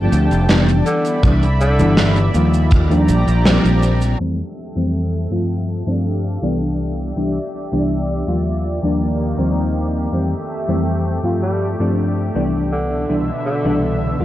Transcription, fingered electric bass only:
0.12 D2
0.31 F1
1.23 C2
1.79 G1
2.34 D#2
3.09 A#1
3.27 A#1
3.64 A#1

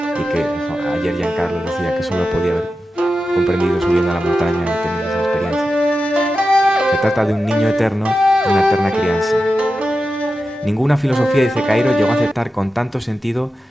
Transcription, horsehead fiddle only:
Already playing: D4
0.35 D4
1.22 A3
1.65 C4
2.09 A3
2.95 F4
3.78 F4
4.64 A3
5.50 D4
6.35 G4
7.52 D4
8.07 G4
8.92 A3
9.78 D4
11.12 C4
11.56 D4

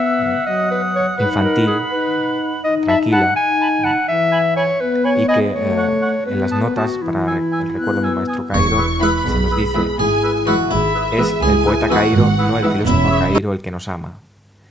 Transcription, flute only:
Already playing: E6
0.47 D#6
1.20 B5
2.88 B5
3.13 B5
3.61 B5
3.85 B5
4.32 B5
4.57 B5
5.04 B5
5.29 B5
5.78 C#6
6.02 C#6
6.52 D#6
6.78 D#6
7.27 E6
7.53 E6
7.78 F#6
8.04 E6
8.29 D#6
8.78 E6
9.03 E6
9.52 E6
9.75 E6
10.23 E6
10.47 E6
10.95 E6
11.18 E6
11.66 E6
11.90 E6
12.39 E6
12.63 E6
13.11 E6
13.35 E6

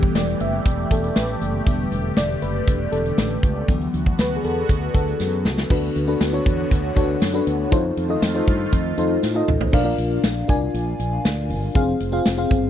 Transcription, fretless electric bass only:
0.15 E1
0.41 F#1
0.66 E1
0.91 E1
1.16 A1
1.41 F#1
1.67 E1
1.92 E1
2.17 E1
2.42 F#1
2.68 E1
2.92 E1
3.18 A1
3.43 C#2
3.69 D2
3.94 D2
4.19 D2
4.44 E2
4.69 D2
4.94 D2
5.20 F#2
5.45 C#2
5.70 D2
5.96 D2
6.21 D2
6.46 E2
6.71 D2
6.97 D2
7.22 F#2
7.47 D2
7.72 F2
7.97 F2
8.22 F2
8.48 G2
8.73 F2
8.98 F2
9.23 A2
9.49 A1
9.73 A#1
9.98 A#1
10.24 A#1
10.49 C2
10.74 A#1
10.99 A#1
11.25 D2
11.50 G1
11.76 F1
12.00 F1
12.26 F1
12.51 G1

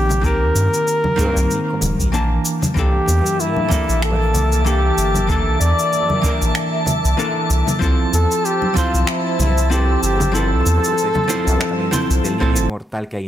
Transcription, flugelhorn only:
Already playing: G4
0.25 A#4
2.77 G4
3.40 E4
4.03 A4
4.66 G4
5.29 A4
5.61 D5
8.14 A4
8.45 G4
8.77 F4
9.02 F4
9.09 E4
9.40 E4
9.71 G4
10.03 G4
10.35 A4

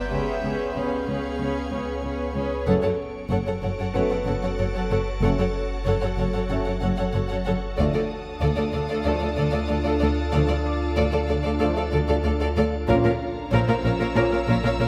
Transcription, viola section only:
Already playing: B3 G4
0.12 C#4 G#4
0.43 C#4 G#4
0.75 C#4 G#4
1.07 C#4 G#4
1.39 C#4 G#4
1.71 C#4 G#4
2.03 C#4 G#4
2.35 C#4 G#4
2.67 A4
2.83 A4
3.31 A4
3.47 A4
3.63 A4
3.79 A4
3.95 A4
4.11 A4
4.27 A4
4.43 A4
4.59 A4
4.75 A4
4.91 A4
5.22 A4
5.39 A4
5.87 A4
6.03 A4
6.19 A4
6.34 A4
6.50 A4
6.66 A4
6.82 A4
6.98 A4
7.14 A4
7.30 A4
7.47 A4
7.78 A4
7.94 A4
8.42 A4
8.58 A4
8.75 A4
8.90 A4
9.07 A4
9.22 A4
9.38 A4
9.54 A4
9.70 A4
9.85 A4
10.02 A4
10.34 A4
10.50 A4
10.97 A4
11.13 A4
11.29 A4
11.45 A4
11.61 A4
11.77 A4
11.92 A4
12.09 A4
12.25 A4
12.41 A4
12.57 A4
12.88 A#4
13.04 A#4
13.53 A#4
13.68 A#4
13.84 A#4
14.00 A#4
14.16 A#4
14.32 A#4
14.48 A#4
14.63 A#4
14.79 A#4

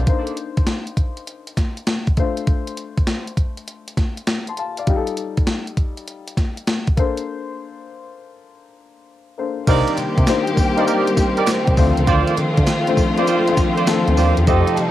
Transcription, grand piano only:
0.07 A#3 D4 D#4 C5
2.17 A3 D4 F4 C5
4.49 A5 C6
4.59 F5 A5
4.78 D5 F5
4.87 G3 D#4 F4 G4
4.96 A4
6.97 A#3 D4 A4 C5
9.38 A#3 D4 A4 C5
9.67 A#3 D4 D#4 G4 C5
10.28 A#3 D4 D#4 G4 C5
10.77 A#3 D4 D#4 G4 C5
11.78 A3 C4 D4 F4 C5
12.87 A3 C4 D4 F4 C5
13.18 A3 C4 D4 F4 C5
13.47 A3 C4 D4 F4 C5
13.88 A3 C4 D4 F4 A4
14.08 A3 C4 D4 F4 C5
14.48 A3 D#4 F4 G4 C5

